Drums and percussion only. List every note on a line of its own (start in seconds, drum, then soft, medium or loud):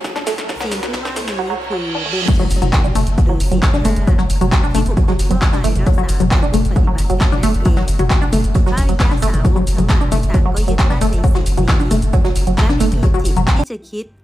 0.04 kick loud
0.04 snare loud
0.04 closed hi-hat medium
0.04 shaker soft
0.16 snare medium
0.16 mid tom loud
0.16 shaker soft
0.26 snare loud
0.26 closed hi-hat medium
0.26 open hi-hat loud
0.26 shaker medium
0.38 snare medium
0.38 closed hi-hat medium
0.38 shaker soft
0.49 kick loud
0.49 snare loud
0.49 closed hi-hat medium
0.49 shaker soft
0.61 snare medium
0.61 shaker soft
0.71 snare loud
0.71 closed hi-hat medium
0.71 open hi-hat loud
0.71 shaker medium
0.83 snare medium
0.83 closed hi-hat medium
0.83 mid tom medium
0.83 shaker soft
0.93 kick loud
0.93 snare loud
0.93 closed hi-hat medium
0.93 shaker soft
1.05 snare medium
1.05 mid tom medium
1.05 shaker soft
1.16 snare loud
1.16 open hi-hat loud
1.16 mid tom medium
1.16 shaker medium
1.28 snare loud
1.28 closed hi-hat medium
1.28 shaker soft
2.28 kick loud
2.28 closed hi-hat medium
2.28 crash loud
2.28 shaker soft
2.40 shaker soft
2.51 closed hi-hat medium
2.51 open hi-hat loud
2.51 shaker medium
2.62 closed hi-hat medium
2.62 mid tom medium
2.62 shaker soft
2.72 kick loud
2.72 snare loud
2.72 clap loud
2.72 closed hi-hat medium
2.72 shaker soft
2.84 mid tom medium
2.84 shaker soft
2.95 closed hi-hat medium
2.95 open hi-hat loud
2.95 mid tom medium
2.95 shaker medium
3.07 closed hi-hat medium
3.07 shaker soft
3.18 kick loud
3.18 closed hi-hat medium
3.18 shaker soft
3.40 closed hi-hat medium
3.40 open hi-hat loud
3.40 shaker medium
3.52 closed hi-hat medium
3.52 shaker soft
3.62 kick loud
3.62 snare loud
3.62 clap loud
3.62 closed hi-hat medium
3.62 shaker soft
3.74 snare soft
3.74 mid tom medium
3.74 shaker soft
3.85 closed hi-hat medium
3.85 open hi-hat loud
3.85 shaker medium
3.96 closed hi-hat medium
3.96 shaker soft
4.07 kick loud
4.07 closed hi-hat medium
4.07 shaker soft
4.18 snare medium
4.18 shaker soft
4.30 closed hi-hat medium
4.30 open hi-hat loud
4.30 shaker medium
4.41 closed hi-hat medium
4.41 mid tom medium
4.41 shaker soft
4.52 kick loud
4.52 snare loud
4.52 clap loud
4.52 closed hi-hat medium
4.52 closed hi-hat loud
4.52 shaker soft
4.64 mid tom medium
4.64 shaker soft
4.75 closed hi-hat medium
4.75 open hi-hat loud
4.75 mid tom medium
4.75 shaker medium
4.86 closed hi-hat medium
4.86 shaker soft
4.97 kick loud
4.97 closed hi-hat medium
4.97 shaker soft
5.08 snare soft
5.08 shaker soft
5.19 snare soft
5.19 closed hi-hat medium
5.19 open hi-hat loud
5.19 shaker medium
5.31 closed hi-hat medium
5.31 shaker soft
5.42 kick loud
5.42 snare loud
5.42 clap loud
5.42 closed hi-hat loud
5.42 open hi-hat medium
5.42 shaker soft
5.53 snare medium
5.53 mid tom loud
5.53 shaker soft
5.64 closed hi-hat medium
5.64 open hi-hat loud
5.64 shaker medium
5.75 closed hi-hat soft
5.75 closed hi-hat medium
5.75 mid tom medium
5.75 shaker soft
5.87 kick loud
5.87 closed hi-hat medium
5.87 shaker soft
5.98 shaker soft
6.08 closed hi-hat medium
6.08 open hi-hat loud
6.08 shaker medium
6.20 closed hi-hat medium
6.20 mid tom loud
6.20 shaker soft
6.31 kick loud
6.31 snare loud
6.31 clap loud
6.31 closed hi-hat medium
6.31 closed hi-hat loud
6.31 shaker soft
6.43 mid tom medium
6.43 shaker soft
6.53 closed hi-hat medium
6.53 open hi-hat loud
6.53 mid tom medium
6.53 shaker medium
6.65 closed hi-hat medium
6.65 shaker soft
6.76 kick loud
6.76 closed hi-hat medium
6.76 shaker soft
6.98 closed hi-hat medium
6.98 open hi-hat loud
6.98 shaker medium
7.10 closed hi-hat medium
7.10 shaker soft
7.21 kick loud
7.21 snare loud
7.21 clap loud
7.21 closed hi-hat medium
7.21 shaker soft
7.32 snare soft
7.32 mid tom loud
7.32 shaker soft
7.43 closed hi-hat medium
7.43 open hi-hat loud
7.43 shaker medium
7.54 closed hi-hat medium
7.54 shaker soft
7.65 kick loud
7.65 closed hi-hat medium
7.65 shaker soft
7.76 snare medium
7.76 shaker soft
7.88 closed hi-hat medium
7.88 open hi-hat loud
7.88 shaker medium
7.99 closed hi-hat medium
7.99 mid tom loud
7.99 shaker soft
8.10 kick loud
8.10 snare loud
8.10 clap loud
8.10 closed hi-hat medium
8.10 shaker soft
8.22 mid tom medium
8.22 shaker soft
8.32 closed hi-hat medium
8.32 open hi-hat loud
8.32 mid tom medium
8.32 shaker medium
8.44 closed hi-hat medium
8.44 shaker soft
8.54 kick loud
8.54 closed hi-hat medium
8.54 shaker soft
8.66 snare soft
8.66 shaker soft
8.78 kick medium
8.78 snare soft
8.78 closed hi-hat medium
8.78 open hi-hat loud
8.78 shaker medium
8.89 closed hi-hat medium
8.89 shaker soft
8.99 kick loud
8.99 snare loud
8.99 clap loud
8.99 closed hi-hat medium
8.99 open hi-hat medium
8.99 shaker soft
9.11 snare medium
9.11 mid tom loud
9.11 shaker soft
9.22 closed hi-hat medium
9.22 open hi-hat loud
9.22 shaker medium
9.33 closed hi-hat soft
9.33 closed hi-hat medium
9.33 mid tom medium
9.33 shaker soft
9.45 kick loud
9.45 closed hi-hat medium
9.45 shaker soft
9.56 shaker soft
9.67 closed hi-hat medium
9.67 open hi-hat loud
9.67 shaker medium
9.78 closed hi-hat medium
9.78 mid tom medium
9.78 shaker soft
9.89 kick loud
9.89 snare loud
9.89 clap loud
9.89 closed hi-hat medium
9.89 shaker soft
10.01 mid tom medium
10.01 shaker soft
10.12 closed hi-hat medium
10.12 open hi-hat loud
10.12 mid tom medium
10.12 shaker medium
10.23 closed hi-hat medium
10.23 shaker soft
10.34 kick loud
10.34 closed hi-hat loud
10.34 closed hi-hat medium
10.34 shaker soft
10.57 closed hi-hat medium
10.57 open hi-hat loud
10.57 shaker medium
10.68 closed hi-hat medium
10.68 shaker soft
10.78 kick loud
10.78 snare loud
10.78 clap loud
10.78 closed hi-hat medium
10.78 shaker soft
10.90 snare soft
10.90 mid tom loud
10.90 shaker soft
11.01 closed hi-hat medium
11.01 open hi-hat loud
11.01 shaker medium
11.13 closed hi-hat medium
11.13 shaker soft
11.24 kick loud
11.24 closed hi-hat medium
11.24 shaker soft
11.35 snare medium
11.35 shaker soft
11.46 closed hi-hat medium
11.46 open hi-hat loud
11.46 shaker medium
11.57 closed hi-hat medium
11.57 mid tom loud
11.57 shaker soft
11.68 kick loud
11.68 snare loud
11.68 clap loud
11.68 closed hi-hat loud
11.68 closed hi-hat medium
11.68 shaker soft
11.80 mid tom medium
11.80 shaker soft
11.91 closed hi-hat medium
11.91 open hi-hat loud
11.91 mid tom medium
11.91 shaker medium
12.02 closed hi-hat medium
12.02 shaker soft
12.13 kick loud
12.13 closed hi-hat medium
12.13 shaker soft
12.25 snare soft
12.25 shaker soft
12.35 snare soft
12.35 closed hi-hat medium
12.35 open hi-hat loud
12.35 shaker medium
12.47 closed hi-hat medium
12.47 shaker soft
12.58 kick loud
12.58 snare loud
12.58 clap loud
12.58 closed hi-hat medium
12.58 open hi-hat medium
12.58 shaker soft
12.69 snare medium
12.69 mid tom medium
12.69 shaker soft
12.80 closed hi-hat medium
12.80 open hi-hat loud
12.80 shaker medium
12.92 closed hi-hat medium
12.92 closed hi-hat soft
12.92 mid tom medium
12.92 shaker soft
13.03 kick loud
13.03 closed hi-hat medium
13.03 shaker soft
13.14 shaker soft
13.25 closed hi-hat medium
13.25 open hi-hat loud
13.25 shaker medium
13.37 closed hi-hat medium
13.37 mid tom medium
13.37 shaker soft
13.47 kick loud
13.47 snare loud
13.47 clap loud
13.47 closed hi-hat medium
13.47 shaker soft
13.59 mid tom medium
13.59 shaker soft